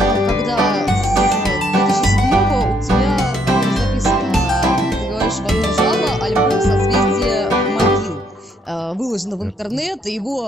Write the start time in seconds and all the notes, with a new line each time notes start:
Already playing: G2 D5
0.00 G3 B3 D4 G4 D5 G5
0.15 D4 G4
0.28 D2 D3 B4
0.57 G3 B3 D4 G4 D5 G5
0.74 D4 G4
0.87 G1 G2 F#5
1.03 G5
1.15 G3 B3 D4 G4 D5 G5
1.32 A5
1.45 D2 D3 B5
1.61 A5
1.73 G3 B3 D4 G4 D5 G5
1.89 D4 G4 G5
2.03 G1 G2 B5
2.18 G5
2.31 G1 G3 B3 D4 G4 D5 G5
2.47 D4 G4
2.60 A1 D3
2.89 B1 G3 B3 D4 G4 D5 G5
3.18 C2 C3 F#5
3.34 E5
3.47 E3 G3 C4 E4 C5 E5 G5
3.62 D5
3.76 G1 G2 C5
4.04 E3 G3 C4 E4 C5 G5
4.20 C4 E4
4.34 C2 C3 A5
4.49 G5
4.62 E3 G3 C4 E4 C5 G5
4.78 C4 E4 E5
4.91 B1 B2 C5
5.20 C2 C3 G3 C4 E4 C5 G5
5.49 D2 D3 E5
5.63 D5
5.77 D3 A3 D4 F#4 D5 F#5
5.93 B4
6.07 A1 B2 A4
6.35 A2 A3 D4 F#4 D5 F#5
6.50 G4
6.64 G1 G2
6.79 B4
6.92 G3 B3 D4 G4 B4 D5 G5
7.08 D4 G4
7.22 D2 D3 D5
7.50 G3 B3 D4 G4 B4 D5 G5
7.65 D4 G4
7.79 G1 G2 D3 G3 B3 D4 G4 B4 D5 G5
7.84 D4 G4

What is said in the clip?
когда с 2007 у тебя было записано, как ты говоришь, в одно жало альбом «Созвездие могил». Э, Выложено в интернет, и его